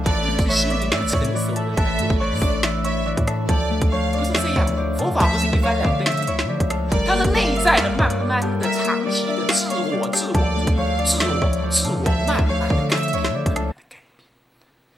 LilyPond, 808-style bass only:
\new Staff \with { instrumentName = "808-style bass" } { \clef bass \time 4/4 \key d \minor \tempo 4 = 140 a,,8. a,,4~ a,,16 a,16 a,,16 a,4. | a,,8 a,16 a,,8 a,16 a,,4.~ a,,16 a,8. | d,8. d,4~ d,16 e,8 d,4 d16 d,16 | d,8. d,8. d4 cis,16. d16. cis,8. |
g,,8. g,,4~ g,,16 g,16 g,,16 g,4. | r1 | d,8. d,4~ d,16 e,8 d,4 d16 d,16 | d,8. d,8. d4 cis,16. d16. cis,8. | }